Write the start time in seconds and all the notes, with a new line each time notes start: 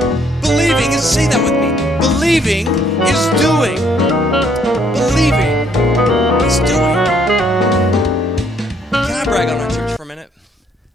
Already playing: B2 B3
0.00 D1 E3 G#3 B3 D4 F#4, ride
0.12 E1
0.45 G#1 D3 D4, hi-hat pedal, ride
0.67 C3 C4, ride
0.78 A1 C#3 C#4, ride
1.02 E2 E3
1.11 B1 G#2 G#3, hi-hat pedal, ride
1.33 C#3 E3 G#3 B3 C#4 D#4, snare, ride
1.45 E2
1.78 D#2, hi-hat pedal, ride
1.99 E3 G#3 B3 C#4 D#4
2.11 C#2, ride
2.22 B1, snare
2.33 G#1, snare
2.44 E2, hi-hat pedal, ride
2.66 E3 G#3 A#3 C#4 D#4, ride
2.76 F#2, ride
2.98 F#3 F#4
3.10 G#2 E3 E4, hi-hat pedal, ride
3.31 D3 F#3 A#3 B3 C#4 D4 D#4, snare, ride
3.43 B2 D#3 D#4, ride
3.53 A#2
3.64 F#2 F#3
3.75 F#2 A#2 A#3, hi-hat pedal, ride
3.97 C#3 F#3 A#3 B3 C#4 D#4, snare
4.08 D#2 D#3 D#4, ride
4.31 C#3 C#4
4.42 C#2 B2 B3, hi-hat pedal, ride
4.63 A#2 A#3, muted upright bass stroke, snare
4.74 A#1 G#2 G#3, ride
4.96 B2 B3, snare
5.08 B1 C#3 C#4, snare, hi-hat pedal, ride
5.29 D#3 D#4, kick, ride
5.41 G#1 D3 D4, ride
5.64 F2 F3
5.74 A#1 G#2 G#3 A#3 B3 D4 F4, hi-hat pedal, ride
5.95 B2 B3, ride
6.06 D#2 A#2 G3 A#3 B3 D4 E4 F#4, ride
6.28 B2 F#3 A#3 B3 C#4 D#4 F4
6.40 B1 C#3 C#4, hi-hat pedal, ride
6.61 D3 D4
6.72 A#1 D#3 D#4, ride
6.94 F#3 F#4
7.05 C#2 F3 F4, hi-hat pedal, ride
7.27 G#3 G#4, ride
7.38 G#2 F#3 F#4, ride
7.60 G#3 A#3 B3 D#4 F#4, snare
7.72 F#2, hi-hat pedal, ride
7.93 A3 C4 D4 D#4 G4, snare, ride
8.04 F2, ride
8.37 A2, hi-hat pedal, ride
8.58 snare, ride
8.70 F2, ride
8.81 D2
8.92 A#1 C#4, snare
9.03 D#2 D4, hi-hat pedal, ride
9.24 A#3 C4 D4 F4 A4, kick, ride
9.37 A#1
9.59 A3
9.69 A1 A#3, hi-hat pedal, ride
9.91 ride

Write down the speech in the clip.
Believing is, say that with me. Believing is doing. Believing is doing. Can I brag on our church for a minute?